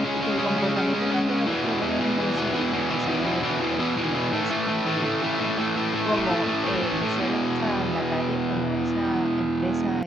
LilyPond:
\new Staff \with { instrumentName = "Distorted electric guitar" } { \clef bass \time 4/4 \key e \major \tempo 4 = 167 <cis gis cis'>8 <cis gis cis'>8 <cis gis cis'>8 <cis gis cis'>8 <cis gis cis'>8 <cis gis cis'>8 <cis gis cis'>8 <cis gis cis'>8 | <e, b, e>8 <e, b, e>8 <e, b, e>8 <e, b, e>8 <e, b, e>8 <e, b, e>8 <e, b, e>8 <e, b, e>8 | <e, b, e>8 <e, b, e>8 <e, b, e>8 <e, b, e>8 <e, b, e>8 <e, b, e>8 <e, b, e>8 <e, b, e>8 | <a, e a>8 <a, e a>8 <a, e a>8 <a, e a>8 <a, e a>8 <a, e a>8 <a, e a>8 <a, e a>8 |
<a, e a>8 <a, e a>8 <a, e a>8 <a, e a>8 <a, e a>8 <a, e a>8 <a, e a>8 <a, e a>8 | <e, b, e>1~ | <e, b, e>1 | }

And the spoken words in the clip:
que el comportamiento tanto de los proveedores de los servicios, que sería mi equipo, mi empresa, yo misma, ¿no? Como el usuario que está en la calle, como esa empresa,